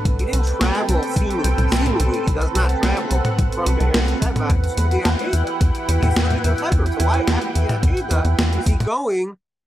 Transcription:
Already playing: B4
0.05 C2 C4 A4 G5, kick, closed hi-hat
0.19 closed hi-hat
0.33 C2, closed hi-hat
0.47 closed hi-hat
0.61 C2, snare, closed hi-hat
0.75 closed hi-hat
0.89 C2, closed hi-hat
1.03 closed hi-hat
1.16 C2, kick, closed hi-hat
1.30 closed hi-hat
1.44 C2, closed hi-hat
1.58 C2, closed hi-hat, mid tom
1.72 C2, snare, closed hi-hat
1.86 closed hi-hat, mid tom
2.00 C2, closed hi-hat
2.14 closed hi-hat
2.27 C2 F#5, kick, closed hi-hat
2.41 closed hi-hat
2.55 C2, closed hi-hat
2.69 closed hi-hat
2.83 C2, snare, closed hi-hat
2.97 closed hi-hat
3.11 C2, closed hi-hat
3.25 closed hi-hat, mid tom
3.39 C2, kick, closed hi-hat
3.52 closed hi-hat
3.66 C2, closed hi-hat
3.80 C2, closed hi-hat
3.94 C2, snare, closed hi-hat
4.08 closed hi-hat
4.22 C2, kick, closed hi-hat
4.36 closed hi-hat, mid tom
4.50 E2 E4 G5, kick, closed hi-hat
4.64 closed hi-hat
4.77 E2, closed hi-hat
4.91 closed hi-hat
5.05 E2, snare, closed hi-hat
5.19 closed hi-hat
5.33 E2, closed hi-hat
5.47 closed hi-hat
5.61 E2, kick, closed hi-hat
5.75 closed hi-hat
5.89 E2, closed hi-hat
6.02 E2, closed hi-hat, mid tom
6.16 E2, snare, closed hi-hat
6.30 closed hi-hat, mid tom
6.44 E2, closed hi-hat
6.58 closed hi-hat
6.72 E2, kick, closed hi-hat
6.86 closed hi-hat
7.00 E2, closed hi-hat
7.14 closed hi-hat
7.28 E2, snare, closed hi-hat
7.42 closed hi-hat
7.55 E2, closed hi-hat
7.69 closed hi-hat, mid tom
7.83 E2, kick, closed hi-hat
7.97 closed hi-hat
8.11 E2, closed hi-hat
8.25 E2, closed hi-hat
8.39 E2, snare, closed hi-hat
8.53 closed hi-hat
8.66 E2, kick, closed hi-hat
8.80 closed hi-hat, mid tom

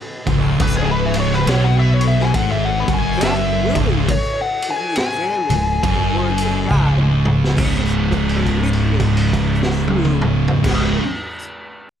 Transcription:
0.27 C#1 C#2, kick, ride
0.60 C#1 C#2 B4, kick, ride
0.77 G#4
0.92 B4
1.06 E5
1.14 ride
1.20 C#5
1.32 B4, snare
1.46 B1 B2 C#5, snare, ride
1.64 F#5
1.79 E5
1.94 C#5
2.01 ride
2.08 E5
2.19 G#5, snare
2.34 G#1 G#2 F#5, kick, ride
2.51 E5
2.66 F#5
2.80 B5
2.88 F#1 F#2, kick, ride
2.94 G#5
3.21 E5, snare, ride
3.75 C#1 C#2, kick, ride
4.08 C#5, kick, ride
4.41 F#5
4.62 ride
4.71 G#5
4.96 G#5, snare, ride
5.50 C#1 C#2, ride
5.83 F#1 F#2, kick, ride
6.38 ride
6.70 C#1 C#2, kick
6.98 mid tom
7.25 mid tom
7.44 snare
7.57 C#1 C#2 G#2, kick, crash
7.61 C#3
8.12 kick, crash
8.29 crash
8.46 kick, crash
8.73 crash
9.00 kick, crash
9.17 crash
9.33 kick, crash
9.63 snare
9.88 high tom
10.05 mid tom
10.21 mid tom
10.48 floor tom
10.63 C#1 C#2 G#2 C#3, kick, snare, crash

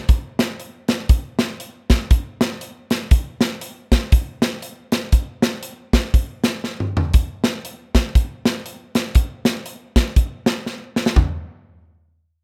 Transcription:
0.09 kick, closed hi-hat
0.39 snare, closed hi-hat
0.60 closed hi-hat
0.88 snare, closed hi-hat
1.09 kick, closed hi-hat
1.39 snare, closed hi-hat
1.60 closed hi-hat
1.90 kick, snare, closed hi-hat
2.11 kick, closed hi-hat
2.41 snare, closed hi-hat
2.61 closed hi-hat
2.90 snare, closed hi-hat
3.11 kick, closed hi-hat
3.41 snare, closed hi-hat
3.61 closed hi-hat
3.92 kick, snare, closed hi-hat
4.12 kick, closed hi-hat
4.42 snare, closed hi-hat
4.62 closed hi-hat
4.92 snare, closed hi-hat
5.12 kick, closed hi-hat
5.42 snare, closed hi-hat
5.63 closed hi-hat
5.93 kick, snare, closed hi-hat
6.14 kick, closed hi-hat
6.44 snare, closed hi-hat
6.64 snare
6.80 mid tom
6.97 floor tom
7.14 kick, closed hi-hat
7.44 snare, closed hi-hat
7.65 closed hi-hat
7.95 kick, snare, closed hi-hat
8.15 kick, closed hi-hat
8.45 snare, closed hi-hat
8.66 closed hi-hat
8.95 snare, closed hi-hat
9.15 kick, closed hi-hat
9.45 snare, closed hi-hat
9.66 closed hi-hat
9.96 kick, snare, closed hi-hat
10.16 kick, closed hi-hat
10.46 snare, closed hi-hat
10.66 snare
10.96 snare
11.06 snare
11.16 kick, floor tom

